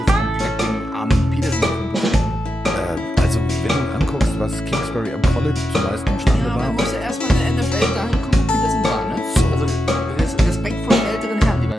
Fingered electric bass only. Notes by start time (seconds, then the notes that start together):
0.07 A1
1.10 E1
2.13 A1
3.17 E1
4.20 A1
5.24 E1
6.27 A1
7.30 E1
8.33 A1
9.36 E1
10.39 A1
11.42 E1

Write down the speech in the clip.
jetzt komplett den armen Peterson da vom Bus werfen. Äh, also, wenn du anguckst, was Kingsbury am College zu leisten imstande ja, war. er muss ja erstmal in der NFL dahin kommen, wo Peterson war, ne? So. Also Res- Respekt vor den älteren Herren, die bei